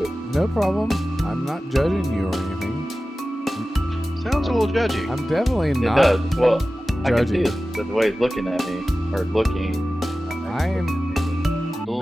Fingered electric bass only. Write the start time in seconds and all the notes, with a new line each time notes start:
Already playing: E2
0.34 E2
0.91 E2
1.19 E3
1.76 E2
3.76 E2
4.32 E2
5.46 E2
6.04 E2
6.32 E3
6.89 E2
8.88 E2
9.45 E2
10.59 E2
11.16 E2
11.45 E3